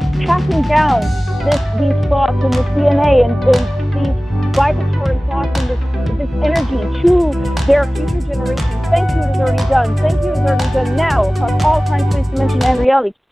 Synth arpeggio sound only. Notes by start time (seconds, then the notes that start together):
1.02 D4
1.27 F#4
1.40 B4
1.53 G4
1.65 D5
1.78 D4
1.90 G4
2.03 F#4
2.41 D5
2.53 D4
2.66 G4
2.79 F#4
2.91 B4
3.04 D4
3.29 F#4
3.42 B4
3.54 G4
3.67 D5
3.80 D4
3.92 G4
4.05 F#4
4.43 D5
4.55 D4
4.68 G4
4.80 F#4
4.93 B4
5.06 C4
5.31 E4
5.43 B4
5.56 G4
5.69 C5
5.81 C4
5.94 G4
6.06 E4
6.44 C5
6.57 C4
6.69 G4
6.82 E4
6.95 B4
7.07 C4
7.32 E4
7.45 B4
7.57 G4
7.70 C5
7.83 C4
7.95 G4
8.08 E4
8.46 C5
8.58 C4
8.71 G4
8.84 E4
8.96 B4
9.09 D4
9.34 F#4
9.47 B4
9.59 G4
9.72 D5
9.85 D4
9.97 G4
10.10 F#4
10.47 D5
10.60 D4
10.73 G4
10.85 F#4
10.98 B4
11.10 D4
11.36 F#4
11.48 B4
11.61 G4
11.73 D5
11.86 D4
11.99 G4
12.11 F#4
12.49 D5
12.62 D4
12.74 G4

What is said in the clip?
passing down this these thoughts and this DNA and, and these vibratory thoughts and this this energy to their future generations. Thank you, it is already done. Thank you, it is already done now across all time, space, dimension, and reality.